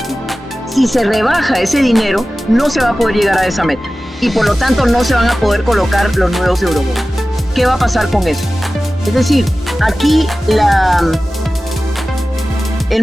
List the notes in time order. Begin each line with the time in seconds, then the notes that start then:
Already playing: C3 E3 G3 A3 D4 E4 G4 C5 E5
0.00 G5
0.05 C3 G3, closed hi-hat
0.09 A3 D4 E4, closed hi-hat
0.30 G5, clap, closed hi-hat
0.51 A5, closed hi-hat
0.72 closed hi-hat
0.92 F3 A3 D4 F4 C5 F5, closed hi-hat
0.98 closed hi-hat
1.12 F2 G3 A3 C4 D4 F5, closed hi-hat
1.34 closed hi-hat
1.46 F5
1.55 closed hi-hat
1.67 closed hi-hat
1.71 F2 G3, closed hi-hat
1.76 A3 C4 D4, closed hi-hat
1.97 clap, closed hi-hat
2.08 D5
2.18 closed hi-hat
2.39 closed hi-hat
2.60 closed hi-hat
2.65 closed hi-hat
2.78 D2 C3 F3 G3 A3 C4 D4 F4 C5 E5, closed hi-hat
2.82 E5
3.01 B5, closed hi-hat
3.22 closed hi-hat
3.33 A5, closed hi-hat
3.38 D2 F3, closed hi-hat
3.42 G3 A3 C4 E4, closed hi-hat
3.63 C6, reverse cymbal
3.84 C6
4.26 high tom
4.38 mid tom
4.47 C2 A3 E4 G4 C5 E5, kick, closed hi-hat, crash, downlifter
4.68 closed hi-hat
4.79 C2 A3 E4 G4 C5 E5 A5, kick
4.89 closed hi-hat
5.00 closed hi-hat
5.05 closed hi-hat
5.09 C2 A3 E4 G4 C5 G5, closed hi-hat
5.30 clap, closed hi-hat
5.41 C2 A3 C4 E4 G4 C5 E5
5.51 closed hi-hat
5.72 closed hi-hat
5.83 C2 A3 E4 G4 C5 E5
5.93 closed hi-hat
5.98 closed hi-hat
6.13 C2 G4, kick, closed hi-hat
6.34 A4 A5, clap, closed hi-hat
6.46 C2 A3 E4 G4 C5 A5, kick
6.55 closed hi-hat
6.67 G4 G5, closed hi-hat
6.71 closed hi-hat
6.76 C2 A3 E4 G4 C5 G5, closed hi-hat
6.97 G4 G5, clap, closed hi-hat
7.08 C2 A3 E4 G4 C5 E5
7.18 A4 A5, closed hi-hat
7.39 kick, closed hi-hat
7.50 F2 A3 D4 F4 C5 F5
7.59 kick, closed hi-hat
7.65 closed hi-hat
7.80 F2 A3 D4 F4 C5 F5, kick, closed hi-hat
8.01 closed hi-hat
8.12 F2 A3 D4 F4 C5 F5 A5, kick
8.22 closed hi-hat
8.33 closed hi-hat
8.38 closed hi-hat
8.43 F2 A3 D4 F4 C5 G5, closed hi-hat
8.64 clap, closed hi-hat
8.75 F2 A3 D4 F4 C5 D5 F5
8.85 closed hi-hat
9.05 closed hi-hat
9.17 F2 A3 D4 F4 C5 F5
9.26 closed hi-hat
9.32 closed hi-hat
9.47 D2 G3 D4 F4 C5 E5, kick, closed hi-hat
9.68 B4 B5, clap, closed hi-hat
9.79 D2 G3 D4 F4 C5 G5, kick
9.89 closed hi-hat
10.00 A4 A5, closed hi-hat
10.05 closed hi-hat
10.09 D2 G3 D4 F4 C5 F5, closed hi-hat
10.30 F4 F5, clap, closed hi-hat
10.42 D2 G3 D4 F4 C5 E5
10.51 D2 G3 D4 F4 C5 D5 F5, closed hi-hat
10.62 D2 G3 D4 F4 C5 F5
10.72 kick, closed hi-hat
10.83 D2 G3 D4 F4 C5 G5
10.93 kick, closed hi-hat
10.98 closed hi-hat
11.13 C2 A3 E4 G4 C5 E5, kick, closed hi-hat
11.34 closed hi-hat
11.45 C2 A3 E4 G4 E5, kick
11.55 closed hi-hat
11.67 closed hi-hat
11.71 closed hi-hat
11.76 C2 A3 E4 G4 C5 G5, closed hi-hat
11.97 clap, closed hi-hat
12.08 C2 A3 C4 E4 G4 C5 E5
12.18 closed hi-hat
12.38 closed hi-hat
12.50 C2 A3 E4 G4 C5 E5
12.59 closed hi-hat
12.65 closed hi-hat
12.80 C2, kick, closed hi-hat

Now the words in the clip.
PIB si se rebaja ese dinero, no se va a poder llegar a esa meta y por lo tanto no se van a poder colocar los nuevos eurobonos. ¿Qué va a pasar con eso? Es decir, aquí el